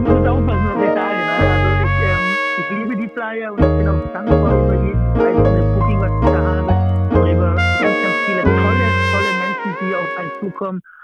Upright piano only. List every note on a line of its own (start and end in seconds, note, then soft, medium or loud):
0.05 0.62 A#3 medium
0.05 0.63 D#4 medium
0.05 0.64 G#4 medium
0.10 0.64 C5 loud
0.75 1.36 A#3 medium
0.75 1.37 D#4 medium
0.75 1.39 G#4 medium
0.79 0.83 D5 medium
0.86 1.43 D#5 medium
1.37 2.87 A#3 medium
1.37 2.88 D#4 medium
1.37 2.88 G#4 medium
1.42 2.89 C#5 medium
3.58 4.15 A#3 medium
3.58 4.16 D#4 medium
3.58 4.16 G#4 medium
3.62 4.17 C#5 loud
4.27 4.44 A#3 loud
4.27 4.46 D#4 medium
4.27 4.47 G#4 medium
4.31 4.48 C#5 loud
4.46 5.03 A#3 medium
4.46 5.04 D#4 medium
4.46 5.04 G#4 medium
4.50 5.05 C5 loud
5.15 5.32 A#3 medium
5.15 5.33 D#4 medium
5.15 5.35 G#4 medium
5.20 5.37 A#4 loud
5.33 6.10 A#3 medium
5.33 6.11 D#4 medium
5.33 6.12 G#4 medium
5.38 5.44 C5 medium
5.45 6.16 C#5 loud
5.81 6.21 C6 medium
6.22 6.98 A#3 loud
6.22 6.99 D#4 medium
6.22 7.00 G#4 medium
6.22 6.65 A#5 medium
6.27 7.01 C#5 loud
6.68 7.09 F#5 medium
7.10 7.68 A#3 medium
7.10 7.68 D#4 medium
7.10 7.69 G#4 medium
7.15 7.70 C5 loud
7.79 8.43 A#3 medium
7.79 8.44 D#4 medium
7.79 8.44 G#4 medium
7.84 8.45 D#5 medium
8.43 9.93 G#3 medium
8.43 9.93 C#4 medium
8.43 9.94 F#4 medium
8.47 9.95 A#4 medium